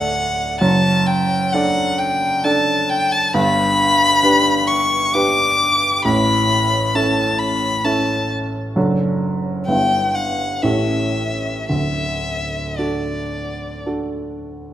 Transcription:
0.00 0.57 D1 medium
0.00 0.57 D2 medium
0.00 0.63 A3 medium
0.00 0.63 A4 soft
0.00 0.63 D5 medium
0.00 0.60 F#5 medium
0.60 3.30 F#1 medium
0.60 3.30 F#2 medium
0.60 1.08 A5 medium
1.07 1.54 G5 medium
1.53 2.40 D4 soft
1.53 2.40 A4 soft
1.53 2.41 D5 medium
1.53 2.00 F#5 medium
1.99 2.46 G5 medium
2.44 3.30 D4 soft
2.44 3.30 A4 soft
2.44 3.30 D5 medium
2.44 2.91 A5 medium
2.90 3.13 G5 medium
3.12 3.35 A5 medium
3.34 6.00 G1 medium
3.34 6.00 G2 medium
3.34 4.69 B5 loud
4.23 5.09 D4 soft
4.23 5.10 G4 soft
4.23 5.10 B4 medium
4.67 5.15 C#6 loud
5.14 6.01 D4 soft
5.14 6.01 G4 soft
5.14 6.01 B4 medium
5.14 6.04 D6 loud
6.05 8.72 A1 medium
6.05 8.72 A2 medium
6.05 6.97 B5 loud
6.95 7.80 C#4 soft
6.95 7.80 E4 soft
6.95 7.81 A4 soft
6.95 7.40 A5 medium
7.39 7.86 B5 medium
7.84 8.72 C#4 soft
7.84 8.72 E4 soft
7.84 8.72 A4 soft
7.84 8.30 A5 medium
8.76 9.65 F#1 soft
8.76 9.65 F#2 medium
8.76 9.64 D4 soft
8.76 9.64 F#4 soft
8.76 9.64 A4 soft
9.67 10.60 G1 soft
9.67 10.60 G2 soft
9.67 10.59 B3 soft
9.67 10.59 E4 soft
9.67 10.60 B4 soft
9.67 10.16 G5 medium
10.14 10.64 F#5 medium
10.63 11.65 A1 soft
10.63 11.66 A2 soft
10.63 11.65 C#4 soft
10.63 11.65 G4 soft
10.63 11.66 A4 soft
10.63 11.68 E5 medium
11.69 14.73 D1 soft
11.69 14.73 D2 soft
11.69 12.79 E5 medium
12.78 13.82 D4 soft
12.78 13.82 F#4 soft
12.78 13.83 A4 soft
12.78 13.86 D5 medium
13.86 14.73 D4 soft
13.86 14.73 F#4 soft
13.86 14.73 A4 soft

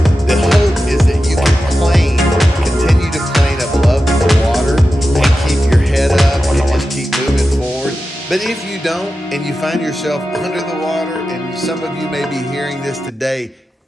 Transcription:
0.05 0.41 C#2 loud
0.05 7.57 C#3 medium
0.05 7.57 G#3 medium
0.05 7.57 F4 medium
0.05 kick loud
0.05 shaker soft
0.19 closed hi-hat medium
0.19 shaker soft
0.29 0.38 F3 medium
0.29 0.38 G#3 medium
0.29 0.38 C#4 medium
0.29 0.38 F4 medium
0.29 open hi-hat loud
0.29 shaker medium
0.43 0.51 F2 loud
0.43 closed hi-hat medium
0.43 shaker soft
0.52 0.75 C#2 loud
0.52 kick loud
0.52 clap loud
0.52 shaker soft
0.66 closed hi-hat medium
0.66 shaker soft
0.76 1.11 B1 medium
0.76 cross-stick medium
0.76 open hi-hat loud
0.76 shaker medium
0.90 closed hi-hat medium
0.90 shaker soft
1.00 kick loud
1.00 shaker soft
1.14 1.35 C#2 loud
1.14 closed hi-hat soft
1.14 shaker soft
1.24 open hi-hat loud
1.24 shaker medium
1.37 1.69 C#2 loud
1.37 closed hi-hat medium
1.37 shaker soft
1.47 kick loud
1.47 clap loud
1.47 shaker soft
1.61 closed hi-hat soft
1.61 shaker soft
1.71 1.93 C#2 loud
1.71 open hi-hat loud
1.71 shaker medium
1.84 closed hi-hat medium
1.84 shaker soft
1.94 2.30 C#2 loud
1.94 kick loud
1.94 shaker soft
2.08 closed hi-hat medium
2.08 shaker soft
2.18 2.27 F3 loud
2.18 2.27 G#3 medium
2.18 2.27 C#4 medium
2.18 2.27 F4 loud
2.18 open hi-hat loud
2.18 shaker medium
2.32 2.40 F2 loud
2.32 closed hi-hat medium
2.32 shaker soft
2.41 2.64 C#2 medium
2.41 kick loud
2.41 clap loud
2.41 shaker soft
2.55 closed hi-hat medium
2.55 shaker soft
2.65 3.00 B1 loud
2.65 open hi-hat loud
2.65 shaker medium
2.79 closed hi-hat medium
2.79 shaker soft
2.89 kick loud
2.89 shaker soft
3.03 closed hi-hat soft
3.03 shaker soft
3.12 open hi-hat loud
3.12 shaker medium
3.26 closed hi-hat medium
3.26 shaker soft
3.35 kick loud
3.35 clap loud
3.35 shaker soft
3.50 closed hi-hat soft
3.50 shaker soft
3.60 open hi-hat loud
3.60 shaker medium
3.73 3.82 C#2 loud
3.73 closed hi-hat medium
3.73 shaker soft
3.83 4.19 C#2 loud
3.83 kick loud
3.83 shaker soft
3.97 closed hi-hat medium
3.97 shaker soft
4.07 4.16 F3 medium
4.07 4.16 G#3 medium
4.07 4.16 C#4 medium
4.07 4.16 F4 medium
4.07 open hi-hat loud
4.07 shaker medium
4.21 4.29 F2 loud
4.21 closed hi-hat medium
4.21 shaker soft
4.30 4.53 C#2 medium
4.30 kick loud
4.30 clap loud
4.30 shaker soft
4.44 closed hi-hat medium
4.44 shaker soft
4.54 4.89 B1 loud
4.54 cross-stick medium
4.54 open hi-hat loud
4.54 shaker medium
4.68 closed hi-hat medium
4.68 shaker soft
4.78 kick loud
4.78 shaker soft
4.92 5.13 C#2 loud
4.92 closed hi-hat soft
4.92 shaker soft
5.01 open hi-hat loud
5.01 shaker medium
5.15 5.47 C#2 medium
5.15 closed hi-hat medium
5.15 shaker soft
5.25 kick loud
5.25 clap loud
5.25 shaker soft
5.39 closed hi-hat soft
5.39 shaker soft
5.49 5.71 C#2 loud
5.49 open hi-hat loud
5.49 shaker medium
5.62 closed hi-hat medium
5.62 shaker soft
5.72 6.08 C#2 medium
5.72 kick loud
5.72 shaker soft
5.86 closed hi-hat medium
5.86 shaker soft
5.96 open hi-hat loud
5.96 shaker medium
6.10 6.18 F2 medium
6.10 closed hi-hat medium
6.10 shaker soft
6.19 6.42 C#2 loud
6.19 kick loud
6.19 clap loud
6.19 shaker soft
6.33 closed hi-hat medium
6.33 shaker soft
6.43 6.78 C#2 loud
6.43 open hi-hat loud
6.43 shaker medium
6.57 closed hi-hat medium
6.57 shaker soft
6.67 shaker soft
6.80 clap soft
6.80 closed hi-hat soft
6.80 shaker soft
6.90 open hi-hat loud
6.90 shaker medium
7.04 closed hi-hat medium
7.04 shaker soft
7.14 clap loud
7.14 shaker soft
7.28 7.60 C#2 loud
7.28 closed hi-hat soft
7.28 shaker soft
7.38 open hi-hat loud
7.38 shaker medium
7.51 closed hi-hat medium
7.51 shaker soft
7.61 13.09 F#3 medium
7.61 13.09 D#4 medium
7.61 11.36 D#4 medium
7.61 13.09 F4 medium
7.61 crash medium
7.61 downlifter medium
7.75 closed hi-hat medium
7.82 13.09 F#3 medium
7.82 7.94 F#3 medium
7.82 7.94 A#3 medium
7.82 7.94 D#4 medium
7.82 7.94 F4 medium
7.82 13.09 F5 medium
7.99 closed hi-hat medium
8.22 closed hi-hat medium
8.46 cross-stick medium
8.46 closed hi-hat medium
8.69 closed hi-hat soft
8.93 closed hi-hat medium
9.17 closed hi-hat soft
9.40 closed hi-hat medium
9.64 closed hi-hat soft
9.74 9.83 F#3 medium
9.74 9.83 A#3 medium
9.74 9.83 D#4 medium
9.74 9.83 F4 loud
9.88 closed hi-hat medium
10.11 closed hi-hat soft
10.35 cross-stick medium
10.35 closed hi-hat medium
10.59 cross-stick medium
10.59 closed hi-hat soft
10.82 closed hi-hat medium
11.06 closed hi-hat soft
11.16 cross-stick medium
11.29 closed hi-hat medium
11.39 13.09 C#4 medium
11.53 closed hi-hat soft
11.63 11.72 F#3 medium
11.63 11.72 A#3 medium
11.63 11.72 D#4 medium
11.63 11.72 F4 medium
11.77 closed hi-hat medium
12.00 closed hi-hat soft
12.24 cross-stick medium
12.24 closed hi-hat medium
12.47 closed hi-hat soft
12.71 closed hi-hat medium
12.95 closed hi-hat soft

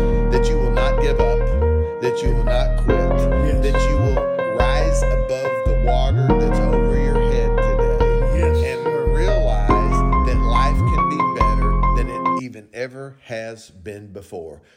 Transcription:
0.00 0.10 D#1 loud
0.00 2.85 D#3 medium
0.00 2.85 F#3 medium
0.00 2.86 A#3 medium
0.00 2.86 F#4 medium
0.00 0.32 A#4 medium
0.13 1.15 D#1 loud
0.34 0.74 A#4 medium
0.77 0.93 C5 medium
0.98 1.14 A#4 medium
1.19 1.53 D#1 loud
1.19 1.36 A#4 loud
1.41 1.57 C5 medium
1.51 1.82 D#2 loud
1.62 2.02 A#4 medium
2.05 2.44 A#4 medium
2.26 2.87 D#1 loud
2.47 2.87 D#5 medium
2.88 3.34 F1 loud
2.88 6.25 C3 medium
2.88 6.26 F3 medium
2.88 6.26 G#3 medium
2.88 6.27 F4 medium
2.88 3.06 C5 medium
3.11 3.27 C#5 medium
3.32 3.44 C2 loud
3.32 3.72 C5 medium
3.43 3.53 F1 loud
3.53 3.97 F1 loud
3.74 4.15 C5 medium
3.96 4.08 C3 loud
4.07 4.17 F1 loud
4.17 4.34 C#5 medium
4.39 4.55 C5 medium
4.60 5.21 F1 loud
4.60 4.76 C5 loud
4.81 4.97 C#5 medium
5.02 5.42 C5 medium
5.45 5.85 C5 medium
5.66 6.10 F1 loud
5.87 6.27 F5 medium
6.09 6.29 C3 loud
6.28 6.91 D#1 loud
6.28 9.66 D#3 medium
6.28 9.66 F#3 medium
6.28 9.67 A#3 medium
6.28 9.67 F#4 medium
6.28 6.46 A#4 loud
6.51 6.68 C5 medium
6.73 7.13 A#4 medium
6.94 7.96 D#1 loud
7.15 7.55 A#4 medium
7.58 7.74 C5 medium
7.79 7.95 A#4 medium
8.00 8.34 D#1 loud
8.00 8.17 A#4 loud
8.22 8.38 C5 medium
8.32 8.62 D#2 medium
8.43 8.83 A#4 medium
8.86 9.25 A#4 medium
9.07 9.68 D#1 loud
9.28 9.68 D#5 medium
9.69 10.14 F1 loud
9.69 12.39 C3 medium
9.69 12.39 F3 medium
9.69 12.39 G#3 medium
9.69 12.39 C4 medium
9.69 12.39 F4 medium
9.69 12.39 G#4 medium
9.69 12.39 C5 medium
9.69 9.87 C6 loud
9.92 10.08 C#6 medium
10.12 10.25 C2 loud
10.12 10.53 C6 medium
10.24 10.34 F1 loud
10.34 10.78 F1 loud
10.55 10.95 C6 loud
10.77 10.89 C3 loud
10.87 10.98 F1 loud
10.98 11.15 C#6 medium
11.20 11.36 C6 medium
11.41 12.02 F1 loud
11.41 11.57 C6 loud
11.62 11.78 C#6 medium
11.83 12.23 C6 medium
12.26 12.39 C6 medium

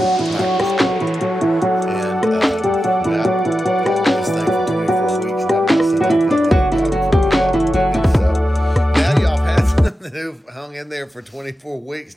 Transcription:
0.00 0.15 F#3 medium
0.00 0.14 F#4 loud
0.00 3.22 A4 medium
0.00 1.60 C#5 medium
0.00 3.22 F#5 medium
0.00 1.60 C#6 medium
0.00 downlifter medium
0.19 0.36 E3 medium
0.19 0.35 E4 medium
0.19 closed hi-hat medium
0.25 closed hi-hat medium
0.32 closed hi-hat medium
0.39 0.56 F#3 medium
0.39 0.55 F#4 medium
0.39 closed hi-hat medium
0.59 0.76 G3 medium
0.59 0.76 G4 medium
0.59 cross-stick medium
0.59 closed hi-hat medium
0.70 closed hi-hat medium
0.79 0.97 F#3 medium
0.79 0.96 F#4 medium
0.79 snare loud
0.79 clap medium
0.79 closed hi-hat medium
1.00 1.17 E3 medium
1.00 1.17 E4 medium
1.00 closed hi-hat soft
1.07 closed hi-hat medium
1.14 closed hi-hat medium
1.21 1.38 F#3 medium
1.21 1.37 F#4 medium
1.21 closed hi-hat medium
1.41 1.58 E3 medium
1.41 1.57 E4 medium
1.41 closed hi-hat medium
1.62 2.20 F#3 medium
1.62 2.19 F#4 loud
1.62 6.47 D5 medium
1.62 6.47 D6 medium
1.62 closed hi-hat medium
1.82 closed hi-hat medium
2.02 closed hi-hat medium
2.22 2.61 A3 medium
2.22 2.61 A4 medium
2.22 cross-stick medium
2.22 closed hi-hat medium
2.42 snare loud
2.42 clap medium
2.42 closed hi-hat soft
2.48 closed hi-hat soft
2.53 closed hi-hat medium
2.58 closed hi-hat medium
2.64 2.80 G3 medium
2.64 2.80 G4 medium
2.64 closed hi-hat medium
2.74 closed hi-hat soft
2.84 3.01 F#3 medium
2.84 3.00 F#4 medium
2.84 closed hi-hat medium
3.04 3.21 E3 medium
3.04 3.21 E4 medium
3.04 closed hi-hat medium
3.25 3.41 F#3 medium
3.25 3.41 F#4 loud
3.25 6.48 B4 medium
3.25 4.86 F#5 medium
3.25 closed hi-hat medium
3.45 3.62 E3 medium
3.45 3.62 E4 medium
3.45 closed hi-hat medium
3.52 closed hi-hat medium
3.59 closed hi-hat medium
3.65 3.82 F#3 medium
3.65 3.82 F#4 medium
3.65 closed hi-hat medium
3.86 4.03 G3 medium
3.86 4.02 G4 medium
3.86 cross-stick medium
3.86 closed hi-hat medium
3.96 closed hi-hat medium
4.06 4.23 F#3 medium
4.06 4.23 F#4 medium
4.06 snare loud
4.06 clap medium
4.06 closed hi-hat medium
4.27 4.44 E3 medium
4.27 4.43 E4 medium
4.27 closed hi-hat soft
4.34 closed hi-hat medium
4.40 closed hi-hat medium
4.47 4.64 F#3 medium
4.47 4.63 F#4 medium
4.47 closed hi-hat medium
4.67 4.84 E3 medium
4.67 4.84 E4 medium
4.67 closed hi-hat medium
4.88 5.46 F#3 medium
4.88 5.46 F#4 loud
4.88 closed hi-hat medium
5.08 closed hi-hat medium
5.08 open hi-hat medium
5.15 closed hi-hat medium
5.22 closed hi-hat medium
5.29 closed hi-hat medium
5.49 5.66 G3 medium
5.49 5.66 G4 medium
5.49 cross-stick medium
5.49 closed hi-hat medium
5.69 5.99 E3 medium
5.69 5.99 E4 medium
5.69 snare loud
5.69 clap medium
5.69 closed hi-hat medium
5.80 cross-stick loud
5.90 closed hi-hat medium
5.97 6.09 F#4 medium
5.97 closed hi-hat medium
6.01 6.09 F#3 medium
6.01 closed hi-hat medium
6.10 6.27 E3 medium
6.10 6.26 E4 medium
6.10 closed hi-hat medium
6.21 closed hi-hat soft
6.31 6.47 D4 medium
6.31 6.47 D5 medium
6.31 closed hi-hat medium
6.38 closed hi-hat medium
6.45 closed hi-hat medium
6.51 7.10 F#1 loud
6.51 6.68 F#3 medium
6.51 6.68 F#4 loud
6.51 9.75 A4 medium
6.51 8.13 C#5 medium
6.51 9.75 F#5 medium
6.51 8.13 C#6 medium
6.51 kick loud
6.51 closed hi-hat medium
6.72 6.89 E3 medium
6.72 6.88 E4 medium
6.72 closed hi-hat medium
6.79 closed hi-hat medium
6.85 closed hi-hat medium
6.92 7.09 F#3 medium
6.92 7.08 F#4 medium
6.92 closed hi-hat medium
7.13 7.71 F#1 loud
7.13 7.29 G3 medium
7.13 7.29 G4 medium
7.13 kick medium
7.13 cross-stick medium
7.13 closed hi-hat medium
7.23 closed hi-hat medium
7.32 7.50 F#3 medium
7.32 7.49 F#4 medium
7.32 snare loud
7.32 clap medium
7.32 closed hi-hat medium
7.53 7.70 E3 medium
7.53 7.70 E4 medium
7.53 closed hi-hat soft
7.60 closed hi-hat medium
7.67 closed hi-hat medium
7.74 8.03 F#1 loud
7.74 7.91 F#3 medium
7.74 7.90 F#4 medium
7.74 closed hi-hat medium
7.94 8.11 E3 medium
7.94 8.11 E4 medium
7.94 closed hi-hat medium
8.04 8.14 F#1 loud
8.04 kick medium
8.15 8.73 D2 loud
8.15 9.88 D5 medium
8.15 9.76 D6 medium
8.15 kick loud
8.15 closed hi-hat medium
8.35 closed hi-hat medium
8.55 closed hi-hat medium
8.76 9.08 D2 loud
8.76 cross-stick medium
8.76 closed hi-hat medium
8.96 snare loud
8.96 clap medium
8.96 closed hi-hat soft
9.01 closed hi-hat soft
9.06 9.16 D3 loud
9.06 closed hi-hat medium
9.12 closed hi-hat medium
9.17 9.56 D2 loud
9.17 kick loud
9.17 closed hi-hat medium
9.27 closed hi-hat soft
9.37 closed hi-hat medium
9.57 9.77 D2 loud
9.57 kick medium
9.57 closed hi-hat medium
9.78 9.88 B1 loud
9.78 9.88 B4 medium
9.78 9.88 F#5 medium
9.78 9.88 D6 medium
9.78 kick loud
9.78 closed hi-hat medium

